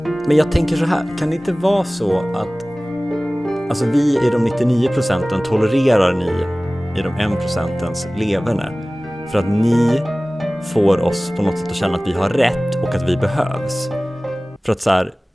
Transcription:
<<
  \new Staff \with { instrumentName = "Felt piano" } { \time 6/8 \key c \dorian \tempo 4. = 58 f'2. | bes'4. a'8 g'8 a'8 | bes'8 d''8 c''8 bes'8 c''8 bes'8 | a'4. c''4 r8 |
r2 bes'16 d''16 ees''8 | d''8. c''16 a'8 a'8 g'8 a'8 | c''8 ees''8 d''8 c''8 d''8 c''8 | }
  \new Staff \with { instrumentName = "Flute section" } { \time 6/8 \key c \dorian << { f''2. | f''2. | ees'2. | f''2. |
g''2. | f''2. | c''2. | } \\ { <d' bes'>4. <c' a'>4. | <d' d''>2. | <c' bes'>2. | <c' a'>2. |
<ees' bes'>2. | <d' a'>2. | <c' ees'>2. | } >> }
  \new Staff \with { instrumentName = "Harp" } { \time 6/8 \key c \dorian f8 d'8 f8 f8 c'8 f8 | bes,8 f8 d'8 f'8 <d' d''>8 <f' g''>8 | c8 g8 ees'8 g'8 ees'8 g'8 | f,8 c8 f8 a8 c'8 a8 |
ees8 bes8 g'8 bes8 ees8 bes8 | f8 c'8 f8 c'8 f8 c'8 | c8 g8 ees'8 g'8 ees'8 g'8 | }
>>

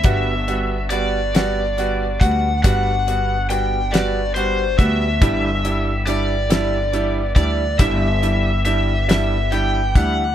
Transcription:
<<
  \new Staff \with { instrumentName = "Electric slide guitar" } { \time 6/8 \key g \major \tempo 4. = 46 e''4 d''4. fis''8 | fis''4 g''8 d''8 c''8 e''8~ | e''4 d''4. d''8 | e''4 e''8 e''8 g''8 fis''8 | }
  \new Staff \with { instrumentName = "Grand piano" } { \time 6/8 \key g \major <g b fis'>8 <g b fis'>8 <g b fis'>8 <g b fis'>8 <g b fis'>8 <g b fis'>8 | <g b fis'>8 <g b fis'>8 <g b fis'>8 <g b fis'>8 <g b fis'>8 <g b fis'>8 | <g d' e'>8 <g d' e'>8 <g d' e'>8 <g d' e'>8 <g d' e'>8 <g d' e'>8 | <g d' e'>8 <g d' e'>8 <g d' e'>8 <g d' e'>8 <g d' e'>8 <g d' e'>8 | }
  \new Staff \with { instrumentName = "Clean electric guitar" } { \time 6/8 \key g \major <g b d' fis'>8 <b d' fis'>8 <g b d' fis'>8 <g b d' fis'>8 <g b d' fis'>8 <b d' fis'>8 | <g b d' fis'>8 <b d' fis'>8 <g b d'>8 <g b d' fis'>8 <g d' fis'>8 <b d' fis'>8 | <g, d e g b g'>8 <e g b g'>8 <e g b g'>8 <g, d e g b g'>8 <e g b g'>8 <e g b g'>8 | <g, d e g b g'>8 <e g b g'>8 <e g b g'>8 <g, d e g b g'>8 <e g b g'>8 <e g b g'>8 | }
  \new Staff \with { instrumentName = "Upright bass" } { \clef bass \time 6/8 \key g \major g,,2~ g,,8 d,8 | g,,2~ g,,8 d,8 | g,,2~ g,,8 d,8 | g,,2~ g,,8 d,8 | }
  \new DrumStaff \with { instrumentName = "Drums" } \drummode { \time 6/8 <hh bd>8 hh8 hh8 <hh sn>8 hh8 <hh bd>8 | <hh bd>8 hh8 hh8 <hh sn>8 hh8 <hh bd>8 | <hh bd>8 hh8 hh8 <hh sn>8 hh8 <hh bd>8 | <hh bd>8 hh8 hh8 <hh sn>8 hh8 <hh bd>8 | }
>>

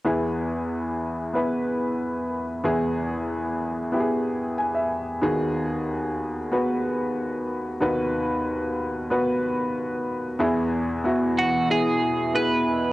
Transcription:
<<
  \new Staff \with { instrumentName = "Clean electric guitar" } { \time 4/4 \key e \major \tempo 4 = 93 r1 | r1 | r1 | r1 |
r4. fis'8 gis'4 b'4 | }
  \new Staff \with { instrumentName = "Upright piano" } { \time 4/4 \key e \major << { r1 | r2. gis''16 e''8. | r1 | r1 |
r1 | } \\ { <b e' gis'>4.~ <b e' gis'>16 r16 <b e' b'>4.~ <b e' b'>16 r16 | <b e' gis'>4.~ <b e' gis'>16 r16 <b e' g' gis'>4.~ <b e' g' gis'>16 r16 | <b fis' gis'>4.~ <b fis' gis'>16 r16 <b fis' b'>4.~ <b fis' b'>16 r16 | <b fis' b'>4.~ <b fis' b'>16 r16 <b fis' b'>4.~ <b fis' b'>16 r16 |
<b e' gis'>4 <b e' fis'>4 <b e' gis'>4 <b e' gis'>4 | } >> }
  \new Staff \with { instrumentName = "Upright piano" } { \clef bass \time 4/4 \key e \major <e, e>1 | <e, e>1 | <dis, dis>1 | <dis, dis>1 |
<e, e>1 | }
  \new Staff \with { instrumentName = "Analog synth pad" } { \time 4/4 \key e \major r1 | r1 | r1 | r1 |
<b, e b e' gis''>1 | }
>>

